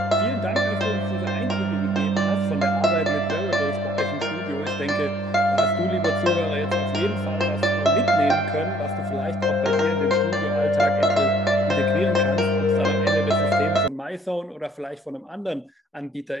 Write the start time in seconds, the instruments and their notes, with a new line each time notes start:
Already playing: viola da gamba G2
0.11 five-string banjo E5
0.56 five-string banjo D5
0.81 five-string banjo C5
1.27 five-string banjo C5
1.50 five-string banjo A#4
1.96 five-string banjo C5
2.17 five-string banjo D5
2.61 five-string banjo F5
2.84 five-string banjo E5
3.06 five-string banjo D5
3.30 five-string banjo C5
3.53 five-string banjo D5
3.98 five-string banjo C5
4.21 viola da gamba G2, five-string banjo A#4
4.67 five-string banjo C5
4.88 five-string banjo D5
5.34 five-string banjo F5
5.58 five-string banjo E5
6.04 five-string banjo D5
6.26 five-string banjo C5
6.71 five-string banjo C5
6.95 five-string banjo A#4
7.41 five-string banjo C5
7.63 five-string banjo D5
7.86 five-string banjo E5
8.08 five-string banjo F5
8.30 five-string banjo G5
9.42 five-string banjo C5, recorder C5
9.66 viola da gamba G2, five-string banjo A#4, recorder A#4
9.73 five-string banjo C5
9.79 five-string banjo A#4, recorder A#4
10.11 five-string banjo C5, recorder C5
10.33 five-string banjo D5, recorder D5
10.80 five-string banjo F5
11.03 recorder E5, five-string banjo E5
11.10 five-string banjo F5
11.16 five-string banjo E5, recorder E5
11.47 five-string banjo D5, recorder D5
11.70 five-string banjo C5, recorder C5
12.14 recorder C5, five-string banjo C5
12.38 five-string banjo A#4, recorder A#4
12.62 recorder A#4
12.83 recorder C5, five-string banjo C5
12.89 recorder D5
12.95 recorder C5
13.05 recorder D5, five-string banjo D5
13.30 five-string banjo E5
13.51 recorder F5, five-string banjo F5
13.74 recorder E5, five-string banjo E5